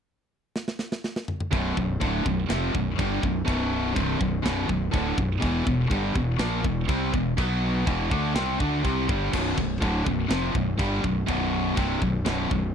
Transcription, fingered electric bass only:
1.52 1.75 B0 loud
1.77 1.99 B0 medium
2.01 2.24 D1 medium
2.26 2.48 B0 medium
2.50 2.72 F1 medium
2.75 2.97 B0 medium
2.99 3.21 G1 medium
3.23 3.45 B0 medium
3.47 3.93 B0 loud
3.96 4.19 C1 loud
4.21 4.43 B0 medium
4.45 4.67 B0 medium
4.69 4.92 B0 medium
4.93 5.16 D1 medium
5.18 5.40 B0 medium
5.42 5.65 E1 loud
5.67 5.89 E1 medium
5.90 6.13 G1 loud
6.15 6.38 E1 medium
6.39 6.62 A#1 medium
6.64 6.87 E1 medium
6.88 7.11 C2 medium
7.13 7.36 E1 medium
7.38 7.83 B1 loud
7.87 8.09 E1 medium
8.11 8.34 D2 loud
8.35 8.57 C2 medium
8.60 8.82 D2 loud
8.84 9.07 C2 medium
9.09 9.31 G1 medium
9.33 9.56 B0 loud
9.58 9.80 B0 medium
9.81 10.04 D1 medium
10.07 10.29 B0 medium
10.29 10.52 F1 medium
10.55 10.77 B0 medium
10.79 11.02 G1 medium
11.04 11.27 B0 medium
11.29 11.74 B0 loud
11.77 12.00 C1 medium
12.02 12.24 B0 medium
12.26 12.49 B0 medium
12.51 12.74 B0 medium

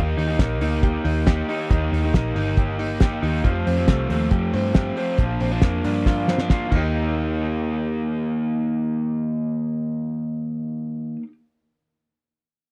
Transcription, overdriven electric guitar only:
0.00 0.28 D#3 medium
0.00 0.29 A#3 medium
0.00 0.28 D#4 medium
0.00 0.26 G4 loud
0.28 0.60 A#3 soft
0.28 0.61 D#4 medium
0.28 0.61 G4 medium
0.62 1.27 A#3 medium
0.62 1.27 D#4 medium
0.62 1.28 G4 medium
1.27 1.47 D#3 medium
1.27 1.48 A#3 medium
1.27 1.48 D#4 medium
1.27 1.49 G4 medium
1.49 1.69 D#3 medium
1.49 1.70 A#3 medium
1.49 1.71 D#4 medium
1.49 1.71 G4 medium
1.71 2.03 D#3 medium
1.71 2.03 A#3 medium
1.71 2.04 D#4 loud
1.71 2.02 G4 loud
2.03 2.35 A#3 soft
2.03 2.36 D#4 medium
2.03 2.36 G4 medium
2.36 3.00 D#3 medium
2.36 3.01 A#3 medium
2.36 3.02 D#4 medium
2.36 3.03 G4 medium
3.01 3.21 D#3 medium
3.01 3.22 A#3 medium
3.01 3.23 D#4 medium
3.01 3.23 G4 medium
3.23 3.44 D#3 medium
3.23 3.44 A#3 medium
3.23 3.45 D#4 medium
3.23 3.44 G4 medium
3.44 3.77 F3 medium
3.44 3.77 A3 medium
3.44 3.77 C4 medium
3.44 3.76 G4 medium
3.77 4.09 A3 soft
3.77 4.10 C4 medium
3.77 4.10 G4 medium
4.10 4.74 F3 medium
4.10 4.75 A3 medium
4.10 4.75 C4 medium
4.10 4.76 G4 medium
4.75 4.96 F3 medium
4.75 4.96 A3 medium
4.75 4.97 C4 medium
4.75 4.97 G4 medium
4.97 5.19 F3 medium
4.97 5.19 A3 medium
4.97 5.19 C4 medium
4.97 5.20 G4 medium
5.19 5.52 A#2 medium
5.19 5.52 F3 medium
5.19 5.52 A#3 medium
5.19 5.52 D4 medium
5.19 5.51 F4 medium
5.52 5.84 A#3 soft
5.52 5.85 D4 medium
5.52 5.84 F4 medium
5.84 6.48 F3 medium
5.84 6.50 A#3 medium
5.84 6.49 D4 medium
5.84 6.50 F4 medium
6.49 6.66 F3 medium
6.49 6.72 A#3 medium
6.49 6.72 D4 medium
6.49 6.72 F4 medium
6.66 11.16 D#3 medium
6.73 11.22 A#3 medium
6.78 11.28 D#4 medium
6.83 11.32 G4 medium

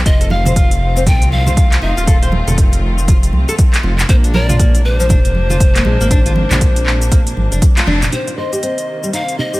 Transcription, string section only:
0.06 4.05 D#3 medium
0.06 4.05 A3 medium
0.06 4.05 C4 medium
0.06 4.05 F4 medium
4.09 8.08 C3 medium
4.09 8.08 G#3 medium
4.09 8.08 A#3 medium
4.09 8.08 D4 medium
8.12 9.60 C3 medium
8.12 9.60 D#3 medium
8.12 9.60 A#3 medium
8.12 9.60 C5 medium

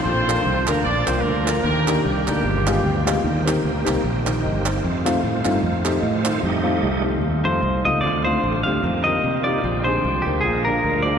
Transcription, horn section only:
0.03 0.62 C4 medium
0.03 0.80 F4 medium
0.03 0.80 A4 medium
0.03 0.62 C5 loud
0.68 0.83 A#3 medium
0.68 0.83 A#4 medium
0.83 1.07 D4 medium
0.83 1.21 F4 medium
0.83 1.61 A4 medium
0.83 1.07 D5 loud
1.04 1.23 C4 medium
1.04 1.23 C5 medium
1.20 1.61 A#3 medium
1.20 1.61 D4 medium
1.20 1.60 F4 medium
1.20 1.61 A#4 loud
1.62 2.00 A#3 medium
1.62 2.03 D4 medium
1.62 2.01 G4 medium
1.62 2.00 A#4 loud
2.02 3.01 G3 medium
2.02 3.02 A#3 medium
2.02 3.03 D4 medium
2.02 3.01 G4 medium

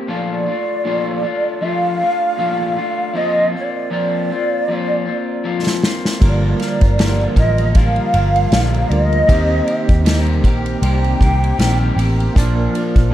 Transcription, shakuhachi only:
0.09 1.64 D5 loud
1.62 3.17 F5 loud
3.16 3.54 D#5 loud
3.55 5.81 D5 loud
6.23 7.40 D5 loud
7.38 7.77 D#5 loud
7.75 8.90 F5 loud
8.89 9.00 D5 loud
9.00 10.17 D#5 loud
10.42 12.38 G5 loud
12.37 13.13 A#4 medium

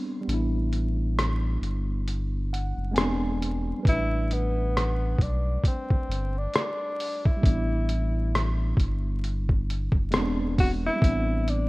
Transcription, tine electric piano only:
0.00 0.20 G3 soft
0.00 0.24 B3 soft
0.00 0.29 C4 soft
0.00 0.28 D4 soft
0.21 2.89 G3 medium
0.25 2.91 B3 medium
0.30 2.93 D4 medium
0.34 2.95 E4 medium
2.53 2.94 F#5 medium
2.91 3.83 G#3 medium
2.91 3.84 B3 medium
2.91 3.81 G#5 medium
2.96 3.85 C4 medium
2.96 3.86 D4 medium
3.79 7.36 G3 medium
3.83 7.38 B4 medium
3.87 7.41 A3 medium
3.92 7.43 D4 medium
7.37 10.05 G3 medium
7.41 10.07 B3 medium
7.46 10.09 D4 medium
7.50 10.11 E4 medium
10.11 11.01 G#3 medium
10.11 10.98 B3 medium
10.15 11.02 C4 medium
10.15 11.04 D4 medium
10.95 11.68 G3 medium
10.95 11.68 B3 medium
11.04 11.68 C4 medium
11.08 11.68 D4 medium

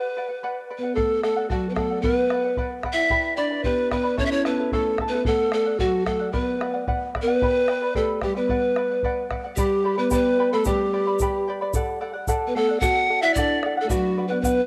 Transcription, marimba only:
0.79 0.95 B3 medium
0.96 1.21 A3 medium
1.23 1.48 A3 medium
1.50 1.69 F#3 medium
1.70 1.77 B3 medium
1.77 2.04 A3 medium
2.02 2.79 B3 medium
2.94 3.35 E4 medium
3.38 3.63 D4 medium
3.65 3.92 B3 medium
3.93 4.17 B3 medium
4.20 4.26 C#4 medium
4.27 4.33 E4 medium
4.32 4.45 C#4 medium
4.47 4.71 B3 medium
4.73 4.98 A3 medium
5.10 5.26 B3 medium
5.26 5.51 A3 medium
5.52 5.78 A3 medium
5.81 6.07 F#3 medium
6.08 6.34 A3 medium
6.34 6.84 B3 medium
7.23 7.91 B3 medium
7.96 8.22 A3 medium
8.25 8.36 G3 medium
8.37 9.27 B3 medium
9.58 9.95 G3 medium
9.98 10.11 B3 medium
10.12 10.49 B3 medium
10.54 10.65 A3 medium
10.67 11.47 G3 medium
12.47 12.53 B3 medium
12.55 12.81 A3 medium
12.83 13.22 F#4 medium
13.22 13.35 E4 medium
13.37 13.76 D4 medium
13.84 13.90 A3 medium
13.91 14.30 F#3 medium
14.31 14.42 B3 medium
14.43 14.67 B3 medium

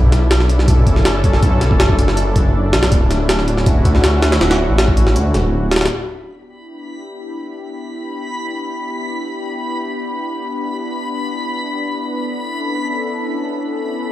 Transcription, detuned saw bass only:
0.00 0.85 B1 loud
0.87 1.41 F#1 loud
1.43 1.69 B1 loud
1.71 2.75 F#1 loud
2.73 2.90 B1 loud
2.92 3.84 D1 loud
3.85 4.39 D2 medium
4.41 4.68 D1 loud
4.69 5.17 A1 loud
5.16 5.36 D2 medium
5.35 5.89 D1 loud

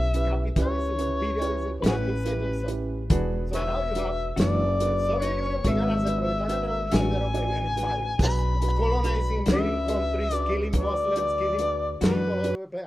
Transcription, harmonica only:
0.00 0.44 E5 medium
0.61 1.82 C#5 medium
1.88 1.96 F#4 soft
1.88 1.95 G#4 soft
1.88 2.77 B4 medium
3.55 3.62 B4 medium
3.55 3.63 C#5 medium
3.55 4.35 E5 medium
4.41 5.21 D5 medium
5.21 5.70 C#5 medium
5.69 6.97 E5 medium
6.95 8.21 G#5 medium
8.23 9.44 B5 loud
9.52 10.34 E5 medium
10.34 10.60 D5 medium
10.77 11.99 D5 medium
12.05 12.55 B4 medium

